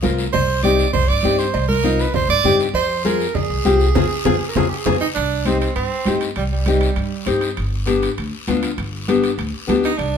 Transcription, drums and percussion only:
0.03 high conga medium
0.03 low timbale medium
0.03 short guiro medium
0.19 short guiro medium
0.33 cowbell loud
0.33 low conga medium
0.33 long guiro medium
0.63 high conga medium
0.63 short guiro medium
0.79 short guiro medium
0.93 cowbell medium
0.93 low conga medium
0.93 long guiro medium
1.23 high conga medium
1.23 short guiro medium
1.39 short guiro medium
1.54 cowbell loud
1.54 long guiro medium
1.69 high conga medium
1.84 high conga medium
1.84 short guiro medium
2.00 short guiro medium
2.14 cowbell medium
2.14 low conga medium
2.14 long guiro medium
2.44 high conga medium
2.44 low conga medium
2.44 short guiro medium
2.60 short guiro medium
2.75 cowbell loud
2.75 long guiro medium
3.05 high conga medium
3.05 short guiro medium
3.20 short guiro medium
3.35 cowbell medium
3.35 low conga medium
3.35 long guiro medium
3.65 high conga medium
3.65 short guiro medium
3.80 short guiro medium
3.95 low conga loud
3.95 high timbale medium
3.95 long guiro loud
4.25 low conga loud
4.25 high timbale medium
4.25 long guiro loud
4.56 low conga loud
4.56 high timbale medium
4.56 long guiro loud
4.86 low conga medium
4.86 high timbale loud
4.86 long guiro medium
5.15 high conga soft
5.15 high timbale medium
5.15 long guiro medium
5.45 high conga medium
5.45 high timbale medium
5.45 short guiro medium
5.62 high timbale medium
5.62 short guiro medium
5.75 high conga soft
5.75 high timbale medium
5.75 long guiro medium
6.05 high conga medium
6.05 high timbale medium
6.05 low timbale medium
6.05 short guiro medium
6.21 high timbale medium
6.21 short guiro medium
6.36 high conga soft
6.36 high timbale medium
6.36 long guiro medium
6.66 high conga medium
6.66 high timbale medium
6.66 short guiro medium
6.81 high timbale medium
6.81 short guiro medium
6.96 high conga soft
6.96 high timbale medium
6.96 long guiro medium
7.26 high conga medium
7.26 high timbale medium
7.26 short guiro medium
7.41 high timbale medium
7.41 short guiro medium
7.57 high conga soft
7.57 high timbale medium
7.57 long guiro medium
7.87 high conga medium
7.87 high timbale medium
7.87 short guiro medium
8.02 high timbale medium
8.02 short guiro medium
8.18 high conga soft
8.18 high timbale medium
8.18 long guiro medium
8.48 high conga medium
8.48 high timbale medium
8.48 low timbale medium
8.48 short guiro medium
8.63 high timbale medium
8.63 short guiro medium
8.78 high conga soft
8.78 high timbale medium
8.78 long guiro medium
9.08 high conga medium
9.08 high timbale medium
9.08 short guiro medium
9.24 high timbale medium
9.24 short guiro medium
9.38 high conga soft
9.38 high timbale medium
9.38 long guiro medium
9.69 high conga medium
9.69 high timbale medium
9.69 low timbale medium
9.69 short guiro medium
9.83 high timbale medium
9.83 short guiro medium
9.99 high conga soft
9.99 high timbale medium
9.99 long guiro medium

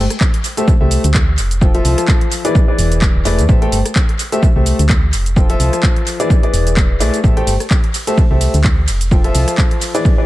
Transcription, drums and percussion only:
0.10 cross-stick medium
0.10 closed hi-hat medium
0.10 shaker soft
0.20 kick loud
0.20 clap loud
0.20 shaker soft
0.34 closed hi-hat medium
0.44 open hi-hat loud
0.44 shaker medium
0.57 closed hi-hat medium
0.57 shaker soft
0.68 kick loud
0.68 shaker soft
0.91 open hi-hat loud
0.91 shaker medium
1.04 closed hi-hat medium
1.04 shaker soft
1.14 kick loud
1.14 clap loud
1.14 shaker soft
1.38 open hi-hat loud
1.38 shaker medium
1.51 closed hi-hat medium
1.51 shaker soft
1.61 kick loud
1.61 shaker soft
1.75 closed hi-hat medium
1.85 open hi-hat loud
1.85 shaker medium
1.98 cross-stick medium
1.98 closed hi-hat medium
1.98 shaker soft
2.08 kick loud
2.08 clap loud
2.08 shaker soft
2.21 closed hi-hat medium
2.32 open hi-hat loud
2.32 shaker medium
2.45 closed hi-hat medium
2.45 shaker soft
2.55 kick loud
2.55 shaker soft
2.79 open hi-hat loud
2.79 shaker medium
2.92 closed hi-hat medium
2.92 shaker soft
3.02 kick loud
3.02 clap loud
3.02 shaker soft
3.25 open hi-hat loud
3.25 shaker medium
3.39 closed hi-hat medium
3.39 shaker soft
3.49 kick loud
3.49 shaker soft
3.62 closed hi-hat medium
3.72 open hi-hat loud
3.72 shaker medium
3.86 cross-stick medium
3.86 closed hi-hat medium
3.86 shaker soft
3.96 kick loud
3.96 clap loud
3.96 shaker soft
4.09 closed hi-hat soft
4.19 open hi-hat loud
4.19 shaker medium
4.32 closed hi-hat medium
4.32 shaker soft
4.43 kick loud
4.43 shaker soft
4.66 open hi-hat loud
4.66 shaker medium
4.79 closed hi-hat medium
4.79 shaker soft
4.89 kick loud
4.89 clap loud
4.89 shaker soft
5.13 open hi-hat loud
5.13 shaker medium
5.26 closed hi-hat medium
5.26 shaker soft
5.36 kick loud
5.36 shaker soft
5.50 closed hi-hat medium
5.60 open hi-hat loud
5.60 shaker medium
5.73 cross-stick medium
5.73 closed hi-hat medium
5.73 shaker soft
5.83 kick loud
5.83 clap loud
5.83 shaker soft
5.96 closed hi-hat soft
6.07 open hi-hat loud
6.07 shaker medium
6.20 closed hi-hat medium
6.20 shaker soft
6.30 kick loud
6.30 shaker soft
6.43 closed hi-hat soft
6.54 open hi-hat loud
6.54 shaker medium
6.67 closed hi-hat medium
6.67 shaker soft
6.77 kick loud
6.77 clap loud
6.77 shaker soft
7.01 open hi-hat loud
7.01 shaker medium
7.14 closed hi-hat medium
7.14 shaker soft
7.24 kick loud
7.24 shaker soft
7.37 closed hi-hat medium
7.47 open hi-hat loud
7.47 ride medium
7.47 shaker medium
7.60 cross-stick medium
7.60 closed hi-hat medium
7.60 shaker soft
7.70 kick loud
7.70 clap loud
7.70 shaker soft
7.84 closed hi-hat soft
7.94 open hi-hat loud
7.94 ride medium
7.94 shaker medium
8.07 closed hi-hat medium
8.07 shaker soft
8.18 kick loud
8.18 shaker soft
8.41 open hi-hat loud
8.41 ride medium
8.41 shaker medium
8.54 closed hi-hat medium
8.54 shaker soft
8.64 kick loud
8.64 clap loud
8.64 shaker soft
8.88 open hi-hat loud
8.88 ride medium
8.88 shaker medium
9.01 closed hi-hat medium
9.01 shaker soft
9.11 kick loud
9.11 shaker soft
9.24 closed hi-hat medium
9.35 open hi-hat loud
9.35 ride medium
9.35 shaker medium
9.48 cross-stick medium
9.48 closed hi-hat medium
9.48 shaker soft
9.58 kick loud
9.58 clap loud
9.58 shaker soft
9.71 closed hi-hat medium
9.81 open hi-hat loud
9.81 ride medium
9.81 shaker medium
9.95 closed hi-hat medium
9.95 shaker soft
10.05 kick loud
10.05 shaker soft

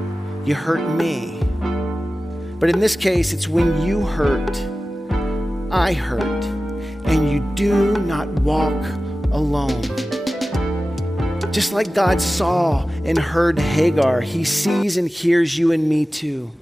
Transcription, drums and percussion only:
1.00 cross-stick loud
1.41 kick loud
2.74 cross-stick loud
3.15 kick medium
3.59 kick loud
4.24 kick medium
4.48 cross-stick loud
5.11 kick medium
5.76 kick medium
6.21 cross-stick loud
7.07 kick loud
7.95 cross-stick loud
8.37 kick loud
9.24 kick medium
9.69 snare medium
9.83 snare medium
9.98 snare medium
10.12 snare medium
10.27 snare medium
10.41 snare medium
10.54 kick loud
10.54 closed hi-hat medium
10.98 closed hi-hat medium
11.20 kick medium
11.41 cross-stick loud
11.41 closed hi-hat medium
11.85 closed hi-hat medium
12.07 kick medium
12.28 closed hi-hat medium
12.72 kick medium
13.15 cross-stick loud
13.15 closed hi-hat medium
13.59 kick loud
13.59 closed hi-hat medium
14.02 closed hi-hat medium
14.46 closed hi-hat medium

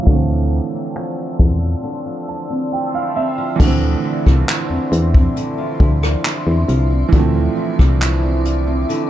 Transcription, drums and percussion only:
0.07 kick loud
0.07 closed hi-hat medium
0.50 closed hi-hat medium
0.95 finger snap loud
0.95 closed hi-hat medium
1.39 kick loud
1.39 closed hi-hat medium
3.60 kick loud
3.60 crash medium
4.26 kick medium
4.26 cross-stick medium
4.49 clap loud
4.49 closed hi-hat medium
4.92 closed hi-hat medium
5.14 kick loud
5.37 closed hi-hat medium
5.80 kick medium
6.03 cross-stick medium
6.25 clap loud
6.69 closed hi-hat medium
7.13 kick loud
7.13 closed hi-hat medium
7.79 kick medium
7.79 cross-stick medium
8.01 clap loud
8.01 closed hi-hat medium
8.45 closed hi-hat medium
8.90 closed hi-hat medium

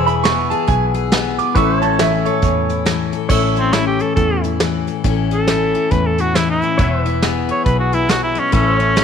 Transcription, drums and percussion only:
0.08 closed hi-hat medium
0.25 snare loud
0.25 closed hi-hat medium
0.51 closed hi-hat medium
0.68 kick loud
0.68 closed hi-hat medium
0.95 closed hi-hat medium
1.12 snare loud
1.12 closed hi-hat medium
1.39 closed hi-hat medium
1.55 kick loud
1.55 closed hi-hat medium
1.82 closed hi-hat medium
1.99 snare loud
1.99 closed hi-hat medium
2.25 closed hi-hat medium
2.42 kick loud
2.42 closed hi-hat medium
2.69 closed hi-hat medium
2.86 snare loud
2.86 closed hi-hat medium
3.12 closed hi-hat medium
3.30 kick loud
3.30 crash medium
3.56 closed hi-hat medium
3.73 snare loud
3.73 closed hi-hat medium
3.99 closed hi-hat medium
4.17 kick loud
4.17 closed hi-hat medium
4.44 closed hi-hat medium
4.60 snare loud
4.60 closed hi-hat medium
4.87 closed hi-hat medium
5.04 kick loud
5.04 closed hi-hat medium
5.31 closed hi-hat medium
5.47 snare loud
5.47 closed hi-hat medium
5.74 closed hi-hat medium
5.91 kick loud
5.91 closed hi-hat medium
6.18 closed hi-hat medium
6.35 snare loud
6.35 closed hi-hat medium
6.62 closed hi-hat medium
6.79 kick loud
6.79 closed hi-hat medium
7.06 closed hi-hat medium
7.22 snare loud
7.22 closed hi-hat medium
7.49 closed hi-hat medium
7.66 kick loud
7.66 closed hi-hat medium
7.93 closed hi-hat medium
8.09 snare loud
8.09 closed hi-hat medium
8.36 closed hi-hat medium
8.53 kick loud
8.53 closed hi-hat medium
8.80 closed hi-hat medium
8.97 snare loud
8.97 closed hi-hat medium

